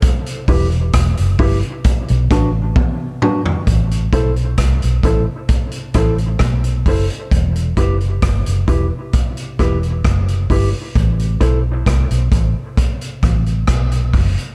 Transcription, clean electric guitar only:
\new Staff \with { instrumentName = "Clean electric guitar" } { \time 4/4 \key a \dorian \tempo 4 = 66 r8 <e' g' b'>8 r8 <e' g' b'>8 r8 <d' fis' b'>8 r8 <d' fis' b'>8 | r8 <e' a' c''>8 r8 <e' a' c''>8 r8 <e' a' c''>8 r8 <e' a' c''>8 | r8 <e' g' b'>8 r8 <e' g' b'>8 r8 <e' g' b'>8 r8 <e' g' b'>8 | r8 <e' a' c''>8 r2. | }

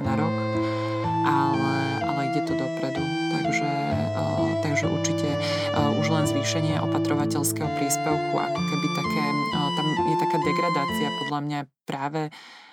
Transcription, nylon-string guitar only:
\new Staff \with { instrumentName = "Nylon-string guitar" } { \clef bass \time 4/4 \key a \minor \tempo 4 = 64 a,8 e'8 e8 a8 e8 e'8 e8 a8 | gis,8 e'8 e8 d8 a,8 e'8 e8 a8 | d8 f'8 f8 a8 f8 f'8 f8 a8 | }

